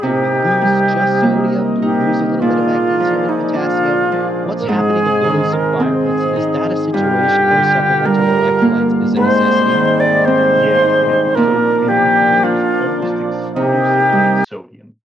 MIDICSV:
0, 0, Header, 1, 4, 480
1, 0, Start_track
1, 0, Key_signature, -3, "minor"
1, 0, Tempo, 1178782
1, 15, Time_signature, 4, 2, 24, 8
1, 1455, Tempo, 1119403
1, 3375, Tempo, 1096892
1, 5295, Tempo, 1125704
1, 6151, End_track
2, 0, Start_track
2, 0, Title_t, "Flute"
2, 0, Program_c, 0, 73
2, 8, Note_on_c, 0, 67, 83
2, 605, Note_off_c, 0, 67, 0
2, 734, Note_on_c, 0, 67, 65
2, 979, Note_on_c, 0, 65, 71
2, 985, Note_off_c, 0, 67, 0
2, 1339, Note_on_c, 0, 63, 67
2, 1345, Note_off_c, 0, 65, 0
2, 1452, Note_on_c, 0, 65, 78
2, 1458, Note_off_c, 0, 63, 0
2, 1824, Note_off_c, 0, 65, 0
2, 1891, Note_on_c, 0, 70, 55
2, 1929, Note_on_c, 0, 68, 88
2, 1935, Note_off_c, 0, 70, 0
2, 2293, Note_on_c, 0, 70, 72
2, 2300, Note_off_c, 0, 68, 0
2, 2419, Note_on_c, 0, 68, 82
2, 2426, Note_off_c, 0, 70, 0
2, 2894, Note_on_c, 0, 67, 89
2, 2901, Note_off_c, 0, 68, 0
2, 3377, Note_on_c, 0, 70, 100
2, 3383, Note_off_c, 0, 67, 0
2, 3746, Note_off_c, 0, 70, 0
2, 3859, Note_on_c, 0, 72, 117
2, 4228, Note_on_c, 0, 74, 97
2, 4234, Note_off_c, 0, 72, 0
2, 4339, Note_on_c, 0, 72, 104
2, 4345, Note_off_c, 0, 74, 0
2, 4819, Note_on_c, 0, 70, 93
2, 4825, Note_off_c, 0, 72, 0
2, 5052, Note_on_c, 0, 67, 89
2, 5059, Note_off_c, 0, 70, 0
2, 5293, Note_on_c, 0, 65, 85
2, 5300, Note_off_c, 0, 67, 0
2, 5659, Note_off_c, 0, 65, 0
2, 5772, Note_on_c, 0, 67, 90
2, 6151, Note_off_c, 0, 67, 0
2, 6151, End_track
3, 0, Start_track
3, 0, Title_t, "Accordion"
3, 0, Program_c, 1, 21
3, 7, Note_on_c, 1, 48, 57
3, 10, Note_on_c, 1, 63, 62
3, 12, Note_on_c, 1, 58, 53
3, 968, Note_off_c, 1, 48, 0
3, 969, Note_off_c, 1, 63, 0
3, 970, Note_off_c, 1, 58, 0
3, 980, Note_on_c, 1, 46, 58
3, 982, Note_on_c, 1, 62, 62
3, 983, Note_on_c, 1, 56, 55
3, 1926, Note_off_c, 1, 46, 0
3, 1928, Note_off_c, 1, 56, 0
3, 1928, Note_off_c, 1, 62, 0
3, 1940, Note_on_c, 1, 60, 72
3, 1941, Note_on_c, 1, 56, 61
3, 1944, Note_on_c, 1, 44, 69
3, 2888, Note_off_c, 1, 56, 0
3, 2888, Note_off_c, 1, 60, 0
3, 2890, Note_off_c, 1, 44, 0
3, 2897, Note_on_c, 1, 50, 64
3, 2898, Note_on_c, 1, 43, 69
3, 2898, Note_on_c, 1, 65, 67
3, 3848, Note_off_c, 1, 43, 0
3, 3848, Note_off_c, 1, 50, 0
3, 3848, Note_off_c, 1, 65, 0
3, 3855, Note_on_c, 1, 60, 86
3, 3858, Note_on_c, 1, 44, 78
3, 3863, Note_on_c, 1, 55, 68
3, 4809, Note_off_c, 1, 60, 0
3, 4810, Note_off_c, 1, 44, 0
3, 4810, Note_on_c, 1, 46, 66
3, 4813, Note_off_c, 1, 55, 0
3, 4813, Note_on_c, 1, 62, 76
3, 4814, Note_on_c, 1, 53, 60
3, 5757, Note_off_c, 1, 46, 0
3, 5759, Note_off_c, 1, 53, 0
3, 5759, Note_off_c, 1, 62, 0
3, 5768, Note_on_c, 1, 48, 68
3, 5768, Note_on_c, 1, 58, 63
3, 5769, Note_on_c, 1, 63, 72
3, 6151, Note_off_c, 1, 48, 0
3, 6151, Note_off_c, 1, 58, 0
3, 6151, Note_off_c, 1, 63, 0
3, 6151, End_track
4, 0, Start_track
4, 0, Title_t, "Harp"
4, 0, Program_c, 2, 46
4, 0, Note_on_c, 2, 62, 46
4, 0, Note_on_c, 2, 65, 53
4, 12, Note_on_c, 2, 48, 51
4, 60, Note_off_c, 2, 65, 0
4, 251, Note_on_c, 2, 55, 40
4, 412, Note_off_c, 2, 62, 0
4, 497, Note_on_c, 2, 58, 45
4, 742, Note_on_c, 2, 63, 47
4, 984, Note_on_c, 2, 46, 52
4, 1002, Note_off_c, 2, 48, 0
4, 1002, Note_off_c, 2, 55, 0
4, 1222, Note_on_c, 2, 53, 45
4, 1442, Note_on_c, 2, 62, 50
4, 1467, Note_off_c, 2, 63, 0
4, 1684, Note_off_c, 2, 53, 0
4, 1689, Note_on_c, 2, 53, 52
4, 1825, Note_off_c, 2, 58, 0
4, 1932, Note_on_c, 2, 44, 62
4, 1959, Note_off_c, 2, 46, 0
4, 1959, Note_off_c, 2, 53, 0
4, 2171, Note_on_c, 2, 51, 51
4, 2197, Note_off_c, 2, 62, 0
4, 2409, Note_on_c, 2, 60, 55
4, 2650, Note_on_c, 2, 63, 55
4, 2898, Note_on_c, 2, 43, 62
4, 2918, Note_off_c, 2, 44, 0
4, 2918, Note_off_c, 2, 51, 0
4, 3143, Note_on_c, 2, 50, 50
4, 3168, Note_off_c, 2, 63, 0
4, 3376, Note_on_c, 2, 55, 57
4, 3622, Note_on_c, 2, 58, 56
4, 3702, Note_off_c, 2, 60, 0
4, 3861, Note_on_c, 2, 44, 67
4, 3879, Note_off_c, 2, 43, 0
4, 3879, Note_off_c, 2, 50, 0
4, 3879, Note_off_c, 2, 55, 0
4, 4113, Note_on_c, 2, 51, 57
4, 4348, Note_on_c, 2, 60, 60
4, 4592, Note_on_c, 2, 63, 53
4, 4828, Note_on_c, 2, 46, 64
4, 4841, Note_off_c, 2, 44, 0
4, 4841, Note_off_c, 2, 51, 0
4, 5029, Note_off_c, 2, 58, 0
4, 5059, Note_on_c, 2, 53, 51
4, 5296, Note_on_c, 2, 62, 53
4, 5322, Note_off_c, 2, 63, 0
4, 5538, Note_off_c, 2, 53, 0
4, 5544, Note_on_c, 2, 53, 48
4, 5651, Note_off_c, 2, 60, 0
4, 5774, Note_on_c, 2, 48, 61
4, 5793, Note_off_c, 2, 46, 0
4, 5793, Note_off_c, 2, 53, 0
4, 6014, Note_on_c, 2, 55, 46
4, 6151, Note_off_c, 2, 48, 0
4, 6151, Note_off_c, 2, 55, 0
4, 6151, Note_off_c, 2, 62, 0
4, 6151, End_track
0, 0, End_of_file